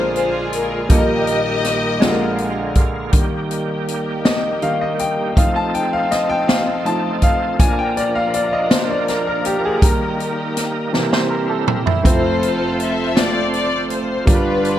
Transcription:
Already playing: grand piano A#1 A#2 G#3 D4 F4 A#4, tonewheel organ D3 G#3 A#3 F4, string section F4 G#4 C5
0.16 string section C5, closed hi-hat
0.53 string section A#4, closed hi-hat
0.89 grand piano A#1 A#2 G3 A#3 D#4 A4, tonewheel organ A#2 D#3 G3 G4, string section G4 A#4 D#5, kick, closed hi-hat
0.98 grand piano A#4
1.27 closed hi-hat
1.64 snare, closed hi-hat
2.00 grand piano A#1 A#2 D3 G#3 F4 A4, tonewheel organ D3 G#3 A#3 F4, snare, closed hi-hat
2.09 grand piano A#4
2.38 closed hi-hat
2.75 kick, closed hi-hat
3.11 tonewheel organ D#3 G3 A#3 G4, grand piano D#3 G3 A#3, string section A#3 D#4 G4 A#4, kick, closed hi-hat
3.51 closed hi-hat
3.88 closed hi-hat
4.25 grand piano D#5, snare, closed hi-hat
4.62 grand piano D#3 G3 A#3 F5, closed hi-hat
4.81 grand piano D#5
4.99 grand piano G5, closed hi-hat
5.35 tonewheel organ F3 C4 D#4 A4, grand piano F3 A3 D#4 F5, string section C4 F4 A4, kick, closed hi-hat
5.56 grand piano A5
5.74 grand piano G5, closed hi-hat
5.93 grand piano F5
6.11 grand piano D#5, snare, closed hi-hat
6.29 grand piano G5
6.48 grand piano F5, snare, closed hi-hat
6.85 grand piano F3 A3 D#4 A5, closed hi-hat
7.22 grand piano F5, kick, closed hi-hat
7.59 grand piano A#2 F3 D4 G#5, tonewheel organ A#3 D4 A#4, string section A#3 D4 F4 A#4, kick, closed hi-hat
7.79 grand piano G5
7.97 grand piano D5, closed hi-hat
8.15 grand piano F5
8.34 grand piano D5, closed hi-hat
8.47 grand piano F5
8.53 grand piano D#5
8.71 grand piano C5, snare, closed hi-hat
8.90 grand piano D5
9.08 grand piano A#4, snare, closed hi-hat
9.27 grand piano A#4
9.45 grand piano G4, closed hi-hat
9.65 grand piano G#4
9.81 grand piano D#3 G3 A#3 A#4, tonewheel organ G3 D#4, string section D#4 G4, kick, closed hi-hat
10.20 closed hi-hat
10.57 snare, closed hi-hat
10.92 grand piano C3 E3 A#3, string section C4 E4 G4, tonewheel organ C4 E4, snare
11.13 clean electric guitar C5, snare
11.31 clean electric guitar A#4
11.50 clean electric guitar A4
11.67 clean electric guitar G4, mid tom
11.86 clean electric guitar E4, floor tom
12.03 grand piano F1 F2 A3 C4 F4 C5, tonewheel organ A3 C4 F4 C5, string section C4 F4 A4 C5, kick, closed hi-hat
12.43 closed hi-hat
12.80 string section E5, closed hi-hat
13.15 grand piano A3 C4 F4 C5, string section D5, snare, closed hi-hat
13.54 string section D5, closed hi-hat
13.90 string section C5, closed hi-hat
14.26 grand piano G1 G2 G3 D4 F4 A#4, tonewheel organ G3 D4 B4, string section D4 G4 B4, kick, closed hi-hat
14.30 string section F4 B4
14.35 grand piano B4
14.65 closed hi-hat

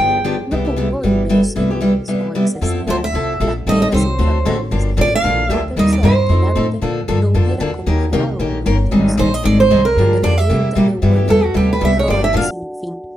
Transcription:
Already playing: steel-string acoustic guitar G5
0.00 upright bass G1, steel-string acoustic guitar D3 F3 B3 D4 G4
0.24 steel-string acoustic guitar D3 F3 B3 D4 G4
0.51 upright bass C2, steel-string acoustic guitar C3 G3 B3 E4 G4
0.65 steel-string acoustic guitar B3 E4 G4
0.76 steel-string acoustic guitar C3 G3 B3 E4 G4
1.03 upright bass G1, steel-string acoustic guitar C3 G3 B3 E4 G4
1.29 steel-string acoustic guitar C3 G3 B3 E4 G4
1.56 upright bass C2, steel-string acoustic guitar C3 G3 B3 E4 G4
1.70 steel-string acoustic guitar B3 E4 G4
1.81 steel-string acoustic guitar C3 G3 B3 E4 G4
2.08 steel-string acoustic guitar C3 G3 B3 E4 G4
2.35 steel-string acoustic guitar C3 G3 B3 E4 G4
2.61 upright bass F2, steel-string acoustic guitar F3 C4 E4 A4
2.87 upright bass D2, steel-string acoustic guitar F3 C4 E4 A4 C5
3.04 steel-string acoustic guitar E5
3.13 upright bass C2, steel-string acoustic guitar F3 C4 E4 A4
3.40 upright bass A#1, steel-string acoustic guitar F3 C4 E4 A4
3.66 upright bass A1, steel-string acoustic guitar D#3 G3 C4 G4 A4 D#5
3.82 steel-string acoustic guitar D#5
3.92 upright bass C2, steel-string acoustic guitar D#3 G3 C4 G4 A4 C5
4.18 upright bass D2, steel-string acoustic guitar D3 A3 C4 F#4 A4
4.45 upright bass A1, steel-string acoustic guitar D3 A3 C4 F#4 A4
4.71 upright bass G1, steel-string acoustic guitar D3 F3 A#3 D4 G4
4.97 upright bass A1, steel-string acoustic guitar D3 F3 A#3 D4 G4
5.01 steel-string acoustic guitar D5
5.15 steel-string acoustic guitar F5
5.24 upright bass A#1, steel-string acoustic guitar D3 F3 A#3 D4 G4
5.49 upright bass D2, steel-string acoustic guitar D3 F3 A#3 D4 G4 E5
5.76 upright bass D#2, steel-string acoustic guitar C3 G3 A#3 D#4 G4 D#5
5.93 steel-string acoustic guitar D5
6.03 upright bass G2, steel-string acoustic guitar C3 G3 A#3 D#4 G4 C5
6.29 upright bass F2, steel-string acoustic guitar F3 C4 D#4 A4
6.55 upright bass A2, steel-string acoustic guitar F3 C4 D#4 A4
6.81 upright bass A#2, steel-string acoustic guitar D3 F3 A#3 D4 A4
7.08 upright bass G2, steel-string acoustic guitar D3 F3 A#3 D4 A4
7.34 upright bass F2, steel-string acoustic guitar D3 F3 A#3 D4 A4
7.60 upright bass E2, steel-string acoustic guitar D3 F3 A#3 D4 A4
7.86 upright bass D#2, steel-string acoustic guitar D#3 A#3 C#4 G4 A#4
8.12 upright bass C2, steel-string acoustic guitar D#3 A#3 C#4 G4 A#4
8.39 upright bass A#1, steel-string acoustic guitar D#3 A#3 C#4 G4 A#4
8.66 upright bass G1, steel-string acoustic guitar D#3 A#3 C#4 G4 A#4
8.91 upright bass G#1, steel-string acoustic guitar D#3 G3 C4 D#4 G#4
9.17 upright bass A#1, steel-string acoustic guitar D#3 G3 C4 D#4 G#4 C5
9.34 steel-string acoustic guitar D#5
9.43 upright bass G#1, steel-string acoustic guitar D#3 G3 C4 D#4 G#4 D5
9.60 steel-string acoustic guitar C5
9.70 upright bass C2, steel-string acoustic guitar D#3 G3 C4 D#4 G#4
9.85 steel-string acoustic guitar A#4
9.96 upright bass G2, steel-string acoustic guitar D3 F3 A#3 D4 G4
10.23 upright bass F2, steel-string acoustic guitar D3 F3 A#3 D4 G4 D5
10.38 steel-string acoustic guitar E5
10.49 upright bass C3, steel-string acoustic guitar C3 G3 A#3 E4 G4
10.75 upright bass A#2, steel-string acoustic guitar C3 G3 A#3 E4 G4
11.02 upright bass G2, steel-string acoustic guitar C3 G3 B3 E4 G4
11.16 steel-string acoustic guitar B3 E4 G4
11.28 upright bass E2, steel-string acoustic guitar C3 G3 B3 E4 G4 A4
11.44 steel-string acoustic guitar F#4
11.54 upright bass D2, steel-string acoustic guitar C3 G3 B3 E4 G4
11.73 steel-string acoustic guitar B4
11.81 upright bass C2, steel-string acoustic guitar C3 G3 B3 E4 G4
11.85 steel-string acoustic guitar E5
11.99 steel-string acoustic guitar C#5
12.07 upright bass G1, steel-string acoustic guitar D3 F3 A#3 D4 G4 D5
12.21 steel-string acoustic guitar A#3 D4 G4 E5
12.33 upright bass A1, steel-string acoustic guitar D3 F3 A#3 D4 G4 F5

